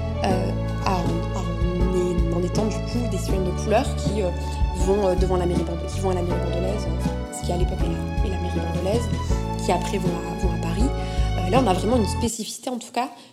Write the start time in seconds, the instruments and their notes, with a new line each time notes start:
Already playing: fingered electric bass E1, grand piano A3 C#4 G#4 A4, clean electric guitar A3 C#4 G#4, string section A3 G#5 C#6, violin section E5
0.13 violin section D5
0.29 fingered electric bass A1, clean electric guitar A2 E3 A3 C#4 G#4, grand piano A2 A3 C#4 B4, violin section C#5, closed hi-hat
0.67 clean electric guitar A3 C#4 G#4, closed hi-hat
0.86 fingered electric bass A1
1.04 fingered electric bass A1, clean electric guitar E3 A3 C#4 G#4, grand piano A3 C#4 G#4, snare, closed hi-hat
1.43 closed hi-hat
1.61 kick
1.80 grand piano A3 C#4 G#4, kick, closed hi-hat
2.17 fingered electric bass A1, clean electric guitar A3 C#4 G#4, kick, closed hi-hat
2.53 clean electric guitar E3 A3 C#4 G#4, grand piano A3 C#4 G#4, violin section E5, snare, closed hi-hat
2.92 fingered electric bass A1, clean electric guitar A3 C#4 G#4, closed hi-hat
3.28 fingered electric bass D2, clean electric guitar D3 A3 F#4, grand piano D3 A3 D4 F#4, string section F#4 F#5, kick, closed hi-hat
3.33 violin section D5
3.67 clean electric guitar A3 F#4, closed hi-hat
3.86 fingered electric bass D2
4.04 fingered electric bass D2, clean electric guitar D3 A3 C#4 F#4, grand piano C#4 D4 F#4, violin section A5, snare, closed hi-hat
4.42 closed hi-hat
4.61 kick
4.78 grand piano C#4 D4 F#4, violin section G#5, kick, closed hi-hat
5.17 fingered electric bass D2, clean electric guitar A3 C#4 F#4, violin section F#5, kick, closed hi-hat
5.53 clean electric guitar D3 A3 F#4, grand piano A3 D4 E4, snare, closed hi-hat
5.58 violin section D5
5.92 fingered electric bass F#1, clean electric guitar A3 F#4, closed hi-hat
6.29 fingered electric bass B1, clean electric guitar B2 F#3 A3 D4 F#4, grand piano B2 B3 D4 A4, string section A4 B5, closed hi-hat
6.33 violin section E5
6.67 clean electric guitar A3 D4 F#4, violin section D5, closed hi-hat
6.86 fingered electric bass B1
7.01 grand piano B3, violin section G#5, closed hi-hat
7.05 clean electric guitar F#3 A3 D4 F#4, grand piano D4 B4, violin section F#5, snare
7.42 fingered electric bass D2, closed hi-hat
7.61 kick
7.79 clean electric guitar E2 B2 E3 G#3 C#4 E4, fingered electric bass E2, grand piano E3 C#4 E4 G#4, string section G#4 E5 C#6, violin section G#5, kick, closed hi-hat
8.17 fingered electric bass E2, clean electric guitar E3 G#3 C#4 E4, kick, closed hi-hat
8.54 clean electric guitar E3 G#3 C#4 E4, grand piano C#4 E4 B4, snare
8.75 snare
8.92 fingered electric bass E1, clean electric guitar E3 G#3 C#4 E4, violin section B5, snare
9.12 snare
9.29 fingered electric bass A1, clean electric guitar A2 F#3 A3 C#4 F#4, grand piano A2 C#4 F#4 A4, string section A3 F#5 C#6, violin section A5, kick, crash
9.67 clean electric guitar A3 C#4 F#4, closed hi-hat
9.86 closed hi-hat
10.04 clean electric guitar A2 F#3 A3 C#4 F#4, grand piano C#4 F#4 A4, violin section G#5, snare, closed hi-hat
10.42 fingered electric bass A1, clean electric guitar A3 C#4 F#4, kick, closed hi-hat
10.79 clean electric guitar F#3 A3 C#4 F#4, grand piano C#4 F#4 G#4, violin section F#5, kick, closed hi-hat
11.17 fingered electric bass G#1, kick, closed hi-hat
11.54 clean electric guitar F#3 A3 C#4 F#4, grand piano C#4 F#4 A4, snare, closed hi-hat
11.92 fingered electric bass E1, clean electric guitar A3 C#4 F#4, violin section A5, closed hi-hat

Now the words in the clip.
euh, en, en, étant du coup des citoyens de couleur qui euh, vont devant la mairie qui vont à la mairie bordelaise, enfin, ce qui à l'époque est la, est la mairie bordelaise, qui après vont à, vont à Paris. là, on a vraiment une spécificité en tout cas